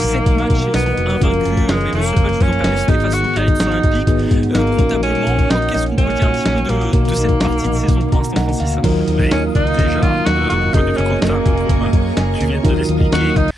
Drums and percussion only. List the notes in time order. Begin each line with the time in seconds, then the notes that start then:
0.02 closed hi-hat
0.14 closed hi-hat
0.26 kick, closed hi-hat
0.38 closed hi-hat
0.50 kick, closed hi-hat
0.62 closed hi-hat
0.74 snare, closed hi-hat
0.86 closed hi-hat
0.97 closed hi-hat
1.10 closed hi-hat
1.22 kick, closed hi-hat
1.34 closed hi-hat
1.45 closed hi-hat
1.57 kick, closed hi-hat
1.69 snare, closed hi-hat
1.81 closed hi-hat
1.93 closed hi-hat
2.04 closed hi-hat
2.16 kick, closed hi-hat
2.29 closed hi-hat
2.40 kick, closed hi-hat
2.53 closed hi-hat
2.64 snare, closed hi-hat
2.77 closed hi-hat
2.88 kick, closed hi-hat
3.00 closed hi-hat
3.12 closed hi-hat
3.24 closed hi-hat
3.36 closed hi-hat
3.48 kick, closed hi-hat
3.60 snare, closed hi-hat
3.72 closed hi-hat
3.83 kick, closed hi-hat
3.95 closed hi-hat
4.07 kick, closed hi-hat
4.19 closed hi-hat
4.31 kick, closed hi-hat
4.43 closed hi-hat
4.55 snare, closed hi-hat
4.67 closed hi-hat
4.79 kick, closed hi-hat
4.91 closed hi-hat
5.03 closed hi-hat
5.15 closed hi-hat
5.27 closed hi-hat
5.38 kick, closed hi-hat
5.50 snare, closed hi-hat
5.62 closed hi-hat
5.74 closed hi-hat
5.86 closed hi-hat
5.98 kick, closed hi-hat
6.10 closed hi-hat
6.22 kick, closed hi-hat
6.34 closed hi-hat
6.45 snare, closed hi-hat
6.58 closed hi-hat
6.69 closed hi-hat
6.81 closed hi-hat
6.93 kick, closed hi-hat
7.05 closed hi-hat
7.17 closed hi-hat
7.29 kick, closed hi-hat
7.40 snare, closed hi-hat
7.52 closed hi-hat
7.65 closed hi-hat
7.76 closed hi-hat
7.88 kick, closed hi-hat
8.01 closed hi-hat
8.12 kick, closed hi-hat
8.24 closed hi-hat
8.36 snare, closed hi-hat
8.49 closed hi-hat
8.60 closed hi-hat
8.72 closed hi-hat
8.84 kick, closed hi-hat, crash
9.08 closed hi-hat
9.19 kick
9.31 snare, closed hi-hat
9.55 kick, closed hi-hat
9.67 closed hi-hat
9.79 kick, closed hi-hat
10.03 kick, closed hi-hat
10.26 snare, closed hi-hat
10.50 closed hi-hat
10.74 kick, closed hi-hat
10.98 closed hi-hat
11.22 snare, closed hi-hat
11.46 kick, closed hi-hat
11.57 closed hi-hat
11.69 kick, closed hi-hat
11.93 kick, closed hi-hat
12.17 snare, closed hi-hat
12.41 closed hi-hat
12.65 kick, closed hi-hat
12.89 closed hi-hat
13.00 kick
13.12 snare, closed hi-hat
13.36 kick, closed hi-hat